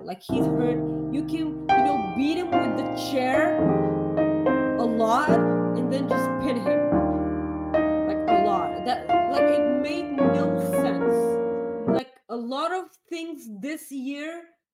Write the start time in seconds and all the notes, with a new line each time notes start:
0.29 C2 C3
0.36 A#3
0.40 D#3
1.69 G4 G5
2.52 A#2 C4 D#4 F4 F5
3.34 D#4 D#5
3.58 F2 D#3
3.66 G#3 G4
4.17 D#4 D#5
4.46 C4 C5
5.27 A#2 F3 G#3 A#3 D4 A#4
6.11 C4 C5
6.66 D4 D5
6.92 D#2 D#3 G3 F4
7.74 D#4 D#5
8.28 F4 F5
9.09 F5
9.13 F4
9.36 D4 D5
10.18 G2 C#5
10.22 F3 A#3 C#4
10.73 C#5
10.78 C#4
11.01 A#4
11.06 A#3
11.87 C3 G3 A#3 E4